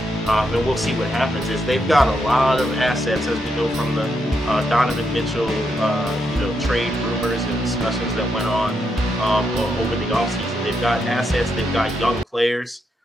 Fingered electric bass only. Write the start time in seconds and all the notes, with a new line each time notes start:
Already playing: A1
0.26 E1
0.83 A1
1.12 E2
1.42 A1
1.71 F#2
2.00 D2
2.28 D2
2.58 D2
2.87 D2
3.16 D2
3.44 D2
3.73 D2
4.03 B2
4.32 D2
4.89 A1
5.47 D2
5.77 A2
6.06 D2
6.35 B2
6.64 B1
6.93 B1
7.22 B1
7.51 B1
7.80 B1
8.09 B1
8.39 B1
8.67 A2
8.97 B1
9.54 F#1
10.13 B1
10.41 F#2
10.70 B1
11.01 A2
11.31 F#1
11.59 F#1
11.88 F#1
12.17 F#1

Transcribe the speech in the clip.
um, and we'll see what happens, is they've got a lot of assets, as we know from the uh, Donovan Mitchell, uh, you know, trade rumors and discussions that went on um, over the offseason. They've got assets, they've got young players.